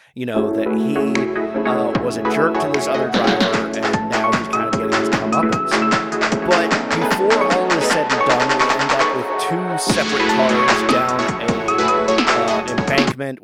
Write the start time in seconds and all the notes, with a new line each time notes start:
0.34 F#2 C#3 A3 C#4 E4 F#4 G#4 C#5 E5
0.66 A3 E4 F#4 G#4 B4
0.96 A3 E4 F#4 G#4 C#5
1.15 A3 E4 F#4 G#4 C#5, finger snap
1.35 A3 E4 F#4 G#4 D#5
1.54 A3 C#4 E4 G#4
1.65 A3 E4 F#4 G#4 C#5
1.93 A3 C#4 E4 F#4 G#4 C#5, kick
2.25 A3 E4 F#4 G#4 B4
2.54 A3 E4 F#4 G#4 C#5
2.74 A3 E4 F#4 G#4 C#5, finger snap, swell
2.94 A3 E4 F#4 G#4 D#5
3.13 A3 C#4 E4 G#4, snare
3.24 A3 E4 F#4 G#4 C#5, snare
3.40 snare
3.52 F#2 C#3 A3 C#4 E4 F#4 G#4 E5, kick, clap, closed hi-hat, riser
3.56 G#4
3.73 closed hi-hat
3.84 A3 E4 F#4 G#4 B4, clap
3.93 A5, kick, closed hi-hat
4.13 A3 E4 F#4 G#4 C#5, clap, closed hi-hat
4.24 C#6
4.33 A3 E4 F#4 G#4 C#5, kick, clap, closed hi-hat
4.53 A3 E4 F#4 G#4 D#5 E6, closed hi-hat
4.72 A3 C#4 E4 G#4, kick, closed hi-hat
4.83 A3 E4 F#4 G#4 C#5
4.93 clap, closed hi-hat
5.11 A3 C#4 E4 F#4 G#4 C#5, kick, clap, closed hi-hat
5.32 E6, closed hi-hat
5.43 A3 E4 F#4 G#4 B4
5.52 E6, kick, closed hi-hat
5.72 A3 E4 F#4 G#4 C#5, clap, closed hi-hat
5.82 E6
5.92 A3 E4 F#4 G#4 C#5 E6, kick, clap, closed hi-hat
6.12 A3 E4 F#4 G#4 D#5, closed hi-hat
6.22 clap
6.31 A3 C#4 E4 G#4, kick, closed hi-hat
6.42 A3 E4 F#4 G#4 C#5
6.52 clap, closed hi-hat
6.70 B2 F#3 A3 B3 C#4 D#4 G#4 A4 C#5 D#5, kick, clap, closed hi-hat
6.92 clap, closed hi-hat
7.01 B3 D#4 G#4 A4 B4
7.11 A5, kick, clap, closed hi-hat
7.31 B3 D#4 G#4 A4 C#5, clap, closed hi-hat
7.41 C#6
7.49 A3 B3 C#4 D#4 G#4 A4 C#5, kick, clap, closed hi-hat
7.71 clap, closed hi-hat
7.81 B3 D#4 G#4 A4 B4
7.91 A5, kick, clap, closed hi-hat
8.11 B3 D#4 G#4 A4 C#5, clap, closed hi-hat
8.21 C#6
8.28 A3 B3 C#4 D#4 G#4 A4 C#5 A5, kick, clap, closed hi-hat
8.32 G#4
8.41 clap
8.50 clap, closed hi-hat
8.60 B3 D#4 G#4 A4 B4 C#6, clap
8.68 A3 C#4 D#4 C#5 A5, kick, clap, closed hi-hat
8.72 G#4
8.80 clap
8.90 clap, closed hi-hat
9.00 B3 D#4 G#4 A4 B4 C#6, clap
9.08 A3 C#4 D#4, swell
9.12 G#4
9.28 A3 C#4 D#4
9.32 G#4
9.48 A3 C#4 D#4
9.52 G#4
9.68 A3 C#4 D#4
9.72 G#4
9.89 F#1 A3 E4 F#4 G#4 C#5 C#6, kick, closed hi-hat, crash, downlifter
10.09 G#4, closed hi-hat
10.19 A3 E4 F#4 G#4 A4 B4 B5
10.29 C#5 A5, closed hi-hat
10.39 F#4
10.49 A3 E4 F#4 G#4 C#5 C#6, closed hi-hat
10.59 G#4 C#6
10.69 A3 E4 F#4 G#4 A4 C#5 C#6, clap, closed hi-hat
10.79 C#5
10.89 A3 E4 F#4 G#4 D#5 D#6 E6, snare, closed hi-hat
11.09 G#4, closed hi-hat
11.19 A3 E4 F#4 G#4 A4 C#5 C#6
11.28 C#5, kick, closed hi-hat
11.39 F#4
11.48 A3 E4 F#4 G#4 C#5 C#6, kick, closed hi-hat
11.68 G#4 E6, closed hi-hat
11.78 A3 E4 F#4 G#4 A4 B4 B5
11.88 C#5 E6, closed hi-hat
11.98 F#4
12.08 A3 E4 F#4 G#4 C#5 C#6, closed hi-hat
12.18 G#4 E6, snare
12.28 A3 E4 F#4 G#4 A4 C#5 C#6 E6, clap, closed hi-hat
12.38 C#5
12.48 A3 E4 F#4 G#4 D#5 D#6, closed hi-hat
12.68 G#4, closed hi-hat
12.78 A3 E4 F#4 G#4 A4 C#5 C#6, kick
12.87 C#5, kick, closed hi-hat
12.98 F#4, snare
13.07 B1 B3 D#4 F#4 G#4 A4 C#5 C#6, kick, closed hi-hat